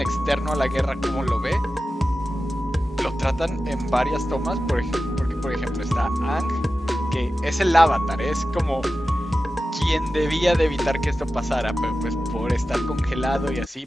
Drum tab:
HH |x-----x-----x-----x-----x-----x-----x-----x-----|x-----x-----x-----x-----x-----x-----x-----x-x-x-|x-----x-----x-----x-----x-----x-----x-----x-x-x-|x-----x-----x-----x-----x-----x-----x-----x-x-x-|
SD |------------------r-----o--------------r--r-----|------------------r-----o-----------------------|------------------r-----o--------------r--r-----|------------------r-----o-----------------------|
BD |------------------o-----------o-----o-----------|o-----------------o-----------o-----------------|------------------o-----------o-----------------|o-----------------o-----------o-----------------|

HH |x-----x-----x-----x-----x-----x-----x-----x-----|x-----x-----x-----x-----x-----x-----x-----x-x-x-|x-----x-----x-----x-----x-----x-----x-----x-x-x-|
SD |------------------r-----o--------------r--r-----|------------------r-----o-----------------------|------------------r-----o--------------r--r-----|
BD |------------------o-----------o-----o-----------|o-----------------o-----------o-----------------|------------------o-----------o-----------------|